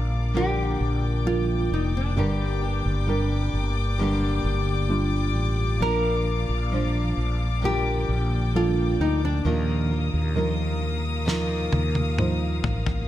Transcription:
Already playing: A#1 A#2 D3 F3 A#3 D4 A#4 D5 F5 D6
0.34 A#2 D3 F3 A#3 D4 G4 A#4 G5
0.38 A#4
0.81 A#1
1.25 F3 D4 F4 A#4
1.72 F1 D#4
1.97 D4
2.16 G1 G2 D3 G3 A#3 D4 G4 A#4
2.61 G3 A#3 D4 G4
2.86 G1
3.07 G3 A#3 D4 G4 A#4
3.13 C4
3.53 G1
3.98 G2 D3 G3 A#3 D4 G4
4.44 G1
4.89 G3 D4 F4
5.35 A1
5.79 A#1 A#2 D3 F3 A#3 D4 A#4 F5
6.49 A#1
6.72 F3 A#3 D4 A#4 C5
7.17 A#1
7.61 A#2 D3 F3 A#3 D4 G4 A#4 G5
7.66 A#4
8.09 A#1
8.54 F3 D4 F4 A4
9.00 D2 D#4
9.25 D4
9.44 D#2 A#2 D#3 F3 A#3 F4 A#4 F5 D#6
9.90 A#3 F4 A#4
10.14 D#2
10.35 D#3 F3 A#3 F4 A#4
11.25 D#3 F3 A#3 D#4 F4 A#4, snare
11.72 D#2, high tom
11.95 high tom
12.18 F3 D#4 C5, mid tom
12.63 A1, floor tom
12.86 floor tom

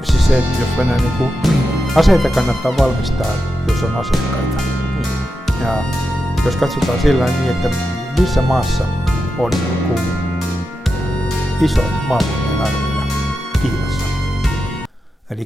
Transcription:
0.08 F1 F2 C3 F3 A3 A5 F6, kick, crash
0.54 A3, closed hi-hat
0.99 F4 A5 D#6, kick, closed hi-hat
1.43 C2 C4 C6, snare, closed hi-hat
1.88 F4 F6, closed hi-hat
2.33 A3, closed hi-hat
2.78 F1 F2 F5 F6, kick, closed hi-hat
3.24 A3, closed hi-hat
3.68 F4 D#6, kick, closed hi-hat
4.12 C2 C4, snare, closed hi-hat
4.58 F4 F6, closed hi-hat
5.04 A3, closed hi-hat
5.47 F1 C#3 F3 A#3 A#5 F6, kick, closed hi-hat
5.93 A#3, closed hi-hat
6.37 F4 A#5 D#6, kick, closed hi-hat
6.82 F2 C#4 F5, snare, closed hi-hat
7.27 F4 F6, closed hi-hat
7.71 A#3, closed hi-hat
8.17 F1 F3 A5 F6, kick, closed hi-hat
8.63 A#3, closed hi-hat
9.06 F4 D#6, kick, closed hi-hat
9.51 F2 C#4, snare, closed hi-hat
9.96 F4 F6, closed hi-hat
10.41 A#3, closed hi-hat
10.86 F#1 F#2 F#3 A#5 F#6, kick, closed hi-hat
11.31 A#3, closed hi-hat
11.75 F#4 F6, kick, closed hi-hat
11.80 A#5
12.20 C#2 C#4 C#6, snare, closed hi-hat
12.65 F#4 F#6, closed hi-hat
13.10 A#3, closed hi-hat
13.54 F#1 F#2 C6 F#6, kick, closed hi-hat
13.99 A#3, closed hi-hat
14.44 F#4 A#5 F6, kick, closed hi-hat

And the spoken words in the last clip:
siis se, jos mennään niin kuin, aseita kannattaa valmistaa, jos on asiakkaita. Hmm. Ja jos katsotaan sillä niin, että missä maassa on isoin maavoimien armeija Kiinassa, Eli